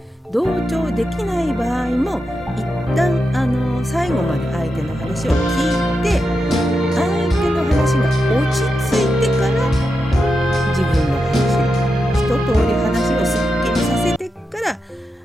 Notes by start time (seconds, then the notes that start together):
0.44 A#1 A#2 D3 F3 A#3 D4 F4 D5
2.28 D5 F5
2.47 B1 G5
2.68 A#4 D5
2.87 C2 C3 D#3 G3 C4 D#4 G4 D5
2.96 D#5
4.08 C2 C3 A#3 C4 D#4 E4 A#4 C#5
4.15 E4
4.89 A1
5.28 A#1 A#2 D3 F3 A#3 D4 F4 G#4 C5, kick, crash
5.38 A#4
5.70 closed hi-hat, tambourine
6.10 D4 F4 A#4, kick, closed hi-hat, tambourine
6.48 F2 D4 F4 A4, snare, closed hi-hat, tambourine
6.58 A#4
6.91 closed hi-hat
7.30 G#4, kick, closed hi-hat, tambourine
7.69 C2 C3 D#3 G3 C4 D#4 G4 B4 C5, kick, closed hi-hat
7.78 C5
8.11 closed hi-hat, tambourine
8.51 closed hi-hat, tambourine
8.91 C2 C3 A#3 C#4 E4 G4 A#4 C5, snare, closed hi-hat, tambourine
8.95 C#4
9.32 closed hi-hat
9.72 kick, closed hi-hat, tambourine
10.12 F1 F3 G#3 C4 F4 G4 G#4 C5, kick, closed hi-hat
10.21 G#4
10.53 closed hi-hat, tambourine
10.93 F4 A#4, kick, closed hi-hat, tambourine
11.33 C2 C4 F4 G#4, snare, closed hi-hat, tambourine
11.74 closed hi-hat
12.14 G#4, kick, closed hi-hat, tambourine
12.54 A#1 A#2 D#3 A#3 D4 D#4 F4 A#4, kick, closed hi-hat
12.61 D#4
12.94 D#4 F4 C5, closed hi-hat, tambourine
13.35 closed hi-hat, tambourine
13.75 A#1 A#2 D3 F3 C4 F4 A#4 D5, snare, closed hi-hat, tambourine
13.82 D4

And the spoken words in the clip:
同調できない場合も一旦あの最後まで相手の話を聞いて相手の話が落ち着いてから自分の話を一通り話をすっきりさせてから